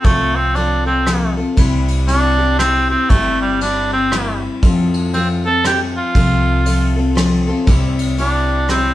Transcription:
0.04 C2 F3 A3 C4 F4 A4, kick, ride
0.35 C4
0.55 F3 C4 D4 F4 A4, ride
0.86 C4 F4 A4
1.06 F3 C4 F4 A4, cross-stick, ride
1.37 C4 F4 A4
1.57 C2 C3 G3 C4 E4 G4, kick, ride
1.88 ride
2.06 G3 C4 D4 E4 G4, ride
2.38 C4 E4 G4
2.58 G3 C4 E4, cross-stick, ride
2.62 G4
2.89 C4 E4 G4
3.09 G1 C3 G3 A3 C4 E4 G4, kick, ride
3.41 G3
3.61 G3 C4 D4 E4 G4, ride
3.92 C4 E4 G4
4.12 G3 C4 E4 G4, cross-stick, ride
4.63 F2 F3 C4 F4 A4, kick, ride
4.94 ride
5.14 F3 C4 F4 A4, ride
5.45 C4 F4 A4
5.64 F3 C4 F4 G4 A4, cross-stick, ride
5.97 F4
6.15 C2 F3 C4 F4 A4, kick, ride
6.65 F3 C4 F4 A4, ride
6.96 C4 F4 A4
7.15 F3 C4 F4 A4, cross-stick, ride
7.47 C4 F4 A4
7.67 C2 C3 G3 C4 E4 G4, kick, ride
7.99 ride
8.17 G3 C4 D4 E4 G4, ride
8.68 G3 C4 E4 G4, cross-stick, ride

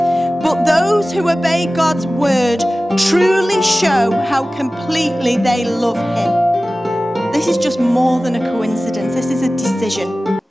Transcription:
Already playing: F2 C3 F3 A3 F4
0.12 A3
0.41 F2 F4
0.73 A3
1.03 F3
1.65 C3
1.98 A3
2.28 G2
2.59 F4
2.90 G3 G4
3.21 A#4
3.52 F2 A4
3.81 G2 G4
4.11 A2 F4
4.43 D4
4.72 F3 D4
5.04 C4
5.35 G2
5.64 A2
5.95 A#2 F3 D4 F4
6.25 F4
6.54 F3 G4
6.63 A4
6.68 G4
6.85 A4
7.15 A2 A#4
7.47 G2 C5
7.78 F2 F3 A3 C4
8.08 C4
8.40 F3 C4
8.71 A3
9.01 C3
9.63 G2 A#4
9.96 G4
10.26 G3 A4

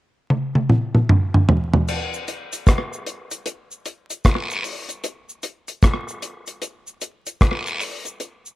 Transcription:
0.30 high tom
0.55 high tom
0.69 mid tom
0.95 mid tom
1.09 mid tom
1.34 mid tom
1.49 floor tom
1.74 floor tom
1.88 crash, cabasa
2.14 cabasa
2.28 closed hi-hat, cabasa
2.53 closed hi-hat, cabasa
2.67 kick, cross-stick, closed hi-hat, cabasa
2.93 cabasa
3.06 closed hi-hat, cabasa
3.31 closed hi-hat, cabasa
3.46 closed hi-hat, cabasa
3.71 cabasa
3.86 closed hi-hat, cabasa
4.10 closed hi-hat, cabasa
4.25 kick, cross-stick, closed hi-hat, cabasa, long guiro
4.50 cabasa
4.64 open hi-hat, cabasa
4.89 closed hi-hat, cabasa
5.04 closed hi-hat, cabasa
5.29 cabasa
5.43 closed hi-hat, cabasa
5.68 closed hi-hat, cabasa
5.82 kick, cross-stick, closed hi-hat, cabasa
6.08 cabasa
6.22 closed hi-hat, cabasa
6.47 closed hi-hat, cabasa
6.62 closed hi-hat, cabasa
6.87 cabasa
7.01 closed hi-hat, cabasa
7.26 closed hi-hat, cabasa
7.41 kick, cross-stick, closed hi-hat, cabasa, long guiro
7.66 cabasa
7.80 open hi-hat, cabasa
8.05 closed hi-hat, cabasa
8.20 closed hi-hat, cabasa
8.46 cabasa

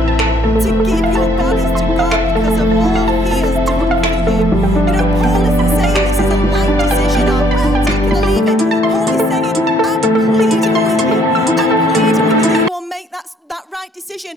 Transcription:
Already playing: A1 E3 A3 C4 E4 B4 E5 A5
0.08 A5
0.19 A4 A5, finger snap
0.44 A3 A4
0.56 A4
0.67 F1 F3 A3
0.80 A4
0.86 A4
0.92 E4
1.04 F5
1.15 C5 A5
1.39 C4 A5
1.51 A4
1.63 E5
1.75 C6
1.87 E4
1.99 F5
2.11 A4 E5, finger snap
2.35 A3 A4
2.48 A4
2.59 A3
2.71 A4
2.84 E4
2.95 F5
3.08 C5 A5
3.31 C4 A5
3.43 A4
3.56 E5
3.68 C6
3.79 E4
3.91 F5
4.03 A4 E5, finger snap
4.27 A3 A4
4.39 A4
4.52 G1 G3
4.63 B3 G4
4.75 D4
4.87 F5
4.99 B4 D5 G5
5.23 B3 G5
5.34 G4
5.48 D5
5.59 B5
5.72 D4
5.83 F5
5.95 G4 D5, finger snap
6.19 G3 G4
6.31 G4
6.44 G3
6.55 G4
6.68 D4
6.79 F5
6.91 B4 G5
7.15 B3 G5
7.28 G4
7.40 D5
7.51 B5
7.64 D4
7.75 G5
7.87 G3 D5, finger snap
8.11 G3 B5
8.23 G4
8.35 E3 A3, riser
8.48 A4
8.59 E4, closed hi-hat
8.71 A5
8.78 C4
8.83 E5 C6
8.94 A4
9.07 C4 C6, closed hi-hat
9.12 E5
9.20 A4
9.31 A5
9.44 E6
9.55 E4, closed hi-hat
9.67 A5
9.79 A4 A5
10.03 A3 A4, closed hi-hat
10.15 A4
10.28 A3
10.39 A4
10.51 E4, closed hi-hat
10.63 A5
10.75 E5 C6
10.99 C4 C6, closed hi-hat
11.11 A4
11.23 A5
11.35 E6
11.47 E4, closed hi-hat
11.59 A5
11.71 A4 A5
11.95 A3 A4, closed hi-hat
12.08 A4
12.19 A3
12.31 A4
12.43 E4, closed hi-hat
12.55 A5

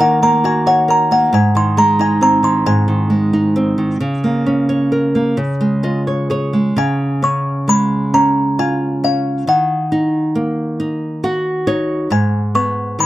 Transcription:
Already playing: A#3 A#4 C#5
0.00 D#3 F#5
0.22 A#3 A#5
0.44 F#4 G#5
0.67 C#5 F#5
0.88 A#4 A#5
1.11 A#3 F#5
1.33 G#2 G#5
1.55 D#3 C6
1.77 G#3 A#5
1.99 D#4 G#5
2.21 C4 A#5
2.43 D#3 C6
2.66 G#2 G#5
2.88 D#3
3.10 G#3
3.33 D#4
3.56 C4
3.78 D#3
4.00 C#3
4.24 A#3
4.46 C#4
4.69 C#5
4.92 A#4
5.15 A#3
5.37 C#3
5.61 G#3
5.83 F4 D#5
6.07 C#5
6.30 G#4 C#5
6.53 G#3
6.76 C#3 G#5
7.22 C#4 C#6
7.68 G#3 B5
8.14 C#4 A#5
8.59 F4 G#5
9.04 C#4 F5
9.47 D#3 F#5
9.92 D#4
10.35 A#3
10.80 D#4
11.24 F#4 F#5
11.67 D#4 C#5
12.10 G#2 G#5
12.55 B3 C#6
12.99 D#3 B5

